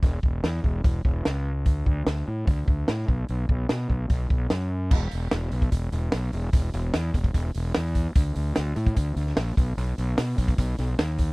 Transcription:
<<
  \new Staff \with { instrumentName = "Fingered electric bass" } { \clef bass \time 4/4 \key b \dorian \tempo 4 = 148 e,,8 e,,8 e,8 e,,8 e,,8 e,,8 cis,4 | d,8 d,8 d,8 a,8 d,8 d,8 a,8 b,,8 | b,,8 b,,8 b,8 b,,8 b,,8 b,,8 fis,4 | e,,8 e,,8 e,,8 b,,8 e,,8 e,,8 b,,8 e,,8 |
e,,8 e,,8 e,8 e,,8 e,,8 e,,8 e,4 | d,8 d,8 d,8 a,8 d,8 d,8 ais,,8 b,,8 | b,,8 b,,8 b,8 b,,8 b,,8 b,,8 dis,4 | }
  \new DrumStaff \with { instrumentName = "Drums" } \drummode { \time 4/4 <hho bd>8 bd8 <hho sn>8 bd8 <hho bd>8 bd8 <hho sn>4 | <hho bd>8 bd8 <hho sn>4 <hho bd>8 bd8 <hho sn>8 bd8 | hho8 bd8 <hho sn>8 bd8 <hho bd>8 bd8 <hho sn>4 | <cymc bd>8 hho8 <hho sn>8 hho16 bd16 <hho bd>8 hho8 <hho sn>8 hho8 |
<hho bd>8 hho8 <hho sn>8 <hho bd>16 bd16 <hho bd>8 hho8 <hho sn>8 <hho bd>8 | <hho bd>8 hho8 <hho sn>8 hho16 bd16 <hho bd>8 hho16 sn16 <hho sn>8 <hho bd>8 | hho8 hho8 <hho sn>8 <hho bd>16 bd16 <hho bd>8 <hho sn>8 <hho sn>8 <hho bd>8 | }
>>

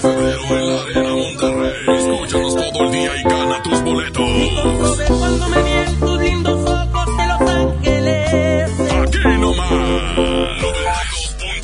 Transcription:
<<
  \new Staff \with { instrumentName = "Reed electric piano" } { \time 4/4 \key c \major \tempo 4 = 130 << { r1 | r4. e''8 f''4 a''4 | r1 | r2. <b'' d'''>8 <f'' a''>8~ |
<f'' a''>8 r2. r8 | r2. <a' c''>8 <f'' a''>8 | } \\ { <c' e' g' c''>8 r8 <c' e' g' c''>8 r8 <c' e' g' c''>8 r8 <c' e' g' c''>8 r8 | <c' f' a' c''>8 r8 <c' f' a' c''>8 r8 <c' f' a' c''>8 r8 <c' f' a' c''>8 r8 | <b e' g' b'>8 r8 <b e' g' b'>8 r8 <b e' g' b'>8 r8 <b e' g' b'>8 r8 | <d' f' a' d''>8 r8 <d' f' a' d''>8 r8 <d' f' a' d''>8 r4. |
<c' e' g' c''>8 r8 <c' e' g' c''>8 r8 <c' e' g' c''>8 r8 <c' e' g' c''>8 r8 | <c' f' a' c''>8 r8 <c' f' a' c''>8 r8 <c' f' a' c''>8 r4. | } >> }
  \new Staff \with { instrumentName = "Reed electric piano" } { \clef bass \time 4/4 \key c \major <c, c>1 | f,1 | <e, e>1 | <d, d>1 |
<c, c>1 | f,1 | }
>>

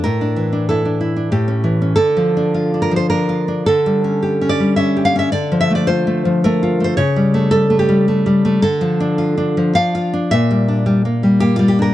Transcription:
\new Staff \with { instrumentName = "Nylon-string guitar" } { \time 3/4 \key d \minor \tempo 4 = 108 << { bes'4 a'4 g'4 | a'4. bes'16 c''16 bes'4 | a'4. d''8 e''8 f''16 e''16 | d''8 e''16 d''16 c''4 bes'8. c''16 |
cis''4 a'8 g'8 r4 | a'2 f''4 | e''2 g'16 f'16 g'16 bes'16 | } \\ { a,16 d'16 e16 d'16 e'16 d'16 e'16 d'16 a,16 cis'16 e16 cis'16 | \tuplet 3/2 { d8 f8 d'8 f'8 d'8 f8 d'8 f'8 d'8 } | \tuplet 3/2 { d8 g8 cis'8 g'8 cis'8 g8 cis'8 g'8 cis'8 } | \tuplet 3/2 { d8 f8 a8 f'8 a8 f8 a8 f'8 a8 } |
\tuplet 3/2 { cis8 g8 a8 g8 a8 g8 a8 g8 a8 } | \tuplet 3/2 { d8 f8 d'8 f'8 d'8 f8 d'8 f'8 d'8 } | \tuplet 3/2 { bes,8 g8 d'8 g8 bes8 g8 bes8 g8 d'8 } | } >> }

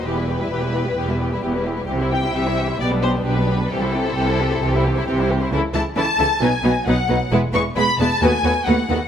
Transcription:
<<
  \new Staff \with { instrumentName = "Violin section" } { \time 4/4 \key c \lydian \tempo 4 = 132 b'2.~ b'8 r8 | r8 g''8 e''4 d''8 c''8 b'4 | a'2.~ a'8 r8 | \key b \mixolydian r8 a''8 a''4 gis''4 fis''4 |
r8 cis'''8 b''8 a''8 gis''4 fis''4 | }
  \new Staff \with { instrumentName = "Violin section" } { \time 4/4 \key c \lydian g'16 <e' b'>16 g'16 <e' b'>16 g'16 <e' b'>16 g'16 <e' b'>16 g'16 <e' b'>16 g'16 <e' b'>16 g'16 <e' b'>16 g'16 <e' b'>16 | g'16 <e' c''>16 g'16 <e' c''>16 g'16 <e' c''>16 g'16 <e' c''>16 <b g'>16 <d' b'>16 <b g'>16 <d' b'>16 <b g'>16 <d' b'>16 <b g'>16 <d' b'>16 | g'16 <e' c''>16 g'16 <e' c''>16 g'16 <e' c''>16 g'16 <e' c''>16 g'16 <e' c''>16 g'16 <e' c''>16 g'16 <e' c''>16 g'16 <e' c''>16 | \key b \mixolydian <e' a'>8 <e' a'>8 <e' a'>8 <e' a'>8 <dis' b'>8 <dis' b'>8 <dis' b'>8 <dis' b'>8 |
<e' b'>8 <e' b'>8 <e' b'>8 <e' b'>8 <fis' b'>8 <fis' b'>8 <fis' b'>8 <fis' b'>8 | }
  \new Staff \with { instrumentName = "Viola section" } { \time 4/4 \key c \lydian <e b>16 g16 <e b>16 g16 <e b>16 g16 <e b>16 g16 <e b>16 g16 <e b>16 g16 <e b>16 g16 <e b>16 g16 | <e c'>16 <g e'>16 <e c'>16 <g e'>16 <e c'>16 <g e'>16 <e c'>16 <g e'>16 <b d'>16 <g b>16 <b d'>16 <g b>16 <b d'>16 <g b>16 <b d'>16 <g b>16 | <e c'>16 <g e'>16 <e c'>16 <g e'>16 <e c'>16 <g e'>16 <e c'>16 <g e'>16 <e c'>16 <g e'>16 <e c'>16 <g e'>16 <e c'>16 <g e'>16 <e c'>16 <g e'>16 | \key b \mixolydian <e e'>8 <e e'>8 <e e'>8 <e e'>8 <fis b>8 <fis b>8 <fis b>8 <fis b>8 |
<gis b>8 <gis b>8 <gis b>8 <gis b>8 <a b>8 <a b>8 <a b>8 <a b>8 | }
  \new Staff \with { instrumentName = "Cello section" } { \clef bass \time 4/4 \key c \lydian e,4 e,4 e,4 e,4 | c4 c4 b,4 b,4 | c4 c4 c4 c4 | \key b \mixolydian cis8 cis8 cis8 cis8 b,8 b,8 b,8 b,8 |
e,8 e,8 e,8 e,8 dis,8 dis,8 dis,8 dis,8 | }
  \new Staff \with { instrumentName = "Double bass section" } { \clef bass \time 4/4 \key c \lydian e,,4 e,,4 e,,4 e,,4 | c,4 c,4 b,,4 b,,4 | c,4 c,4 c,4 c,4 | \key b \mixolydian cis,8 cis,8 cis,8 cis,8 b,,8 b,,8 b,,8 b,,8 |
e,,8 e,,8 e,,8 e,,8 dis,8 dis,8 dis,8 dis,8 | }
>>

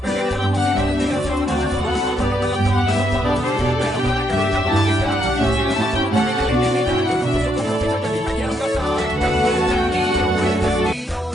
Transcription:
<<
  \new Staff \with { instrumentName = "Violin section" } { \time 3/4 \key g \major \tempo 4 = 166 d''4 g''8 fis''8 e''4 | d''8 c''8 d''4 fis''4 | d''4 g''8 fis''8 e''4 | d''8 c''8 d''4 g''4 |
\key d \major e''4 a''8 g''8 fis''4 | e''4 a''8 g''8 fis''4 | d''4 g''8 fis''8 e''8 d''8 | d''4 cis''4 r8 cis''8 |
d''8 e''8 fis''4 a''8 g''8 | fis''4. e''8 d''8 a'8 | }
  \new Staff \with { instrumentName = "Violin section" } { \time 3/4 \key g \major << { b'4 d'2~ | d'4 fis'4 a'4 | b'4 g'4 b'4 | a'2 g'4 |
\key d \major g'4 e'4 d'4 | cis'4 e'4 a'4 | fis'4 e'4 d'4 | a'4 a'4 d''8 cis''8 |
a'4 b'4 a'4 | a'2. | } \\ { r2. | r2. | r2. | r2. |
r2. | r2. | r2. | r2. |
fis'2.~ | fis'4 d'4 fis'4 | } >> }
  \new Staff \with { instrumentName = "Viola section" } { \time 3/4 \key g \major << { g'8 g'8 g'8 g'8 g'8 g'8 | fis'8 fis'8 fis'8 fis'8 fis'8 fis'8 | g'8 g'8 g'8 g'8 g'8 g'8 | g'8 g'8 g'8 g'8 g'8 g'8 |
\key d \major g'8 g'8 g'8 g'8 g'8 g'8 | g'8 g'8 g'8 g'8 g'8 g'8 | fis'8 fis'8 fis'8 fis'8 fis'8 fis'8 | a'8 a'8 a'8 a'8 a'8 a'8 |
d'4 d'4 cis'4 | d'4 b8 cis'8 d'4 | } \\ { b8 b8 b8 b8 b8 b8 | c'8 c'8 c'8 c'8 c'8 c'8 | b8 b8 b8 b8 b8 b8 | d'8 d'8 d'8 d'8 d'8 d'8 |
d'8 d'8 d'8 d'8 d'8 d'8 | cis'8 cis'8 cis'8 cis'8 cis'8 cis'8 | d'8 d'8 d'8 d'8 d'8 d'8 | e'8 e'8 e'8 e'8 e'8 e'8 |
fis4 a8 a4. | fis8 g8 a2 | } >> }
  \new Staff \with { instrumentName = "Cello section" } { \clef bass \time 3/4 \key g \major g,4 g,4 g,4 | d,4 d,4 d,4 | g,4 g,4 g,4 | b,4 b,4 b,4 |
\key d \major g,4 g,4 g,4 | a,4 a,4 a,4 | b,4 b,4 b,4 | a,4 a,4 a,4 |
r4 a'4 fis'4~ | fis'2. | }
  \new Staff \with { instrumentName = "Double bass section" } { \clef bass \time 3/4 \key g \major r2. | r2. | r2. | r2. |
\key d \major r2. | r2. | r2. | r2. |
d,2 e,4 | fis,2. | }
>>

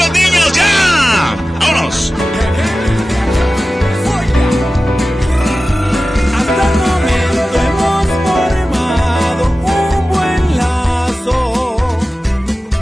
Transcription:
<<
  \new Staff \with { instrumentName = "Grand piano" } { \time 4/4 \key a \mixolydian \tempo 4 = 112 <a cis' e' a' cis''>8 <a cis' e' a' cis''>8 <a cis' e' a' e''>4 <a cis' e' a' cis''>4 <a cis' e' a' e''>4 | <a cis' fis' a' cis''>8 <a cis' fis' a' cis''>8 <a cis' fis' a' cis''>4 <a cis' fis' a' b'>4 <a cis' fis' a' cis''>4 | <b d' fis' b' d''>8 <b d' fis' b' e''>8 <b d' fis' b' d''>4 <b d' fis' b' d''>4 <b d' fis' b' cis''>4 | <b e' g' b' e''>8 <b e' g' b' e''>8 <b e' g' b' e''>4 <b e' g' b' d''>4 <b e' g' b' cis''>8 <cis' e' a' cis'' e''>8~ |
<cis' e' a' cis'' e''>8 <cis' e' a' cis'' e''>8 <cis' e' a' cis'' e''>4 <cis' e' a' c'' cis'' g''>4 <cis' e' a' cis'' fis''>4 | }
  \new Staff \with { instrumentName = "Grand piano" } { \clef bass \time 4/4 \key a \mixolydian e4 r2. | cis4. r2 r8 | <b, fis>4. r2 r8 | b,4. r2 e8~ |
e4 r2. | }
  \new Staff \with { instrumentName = "Fingered electric bass" } { \clef bass \time 4/4 \key a \mixolydian e,8. e,4.~ e,16 e,4 e,8 | fis,8. a,4~ a,16 fis,4. a,,8 | b,,8. b,,4.~ b,,16 fis,,4 d,8 | e,8. fis,4~ fis,16 e,4. e,8~ |
e,8. e,4.~ e,16 e,4 e,8 | }
>>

